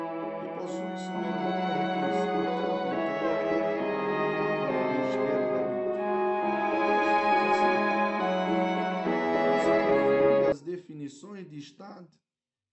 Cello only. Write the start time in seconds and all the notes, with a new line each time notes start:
Already playing: E3
0.65 F#3
2.92 E3
3.80 D#3
4.70 C3
6.00 G#3
8.18 F#3
9.04 E3
9.90 C#3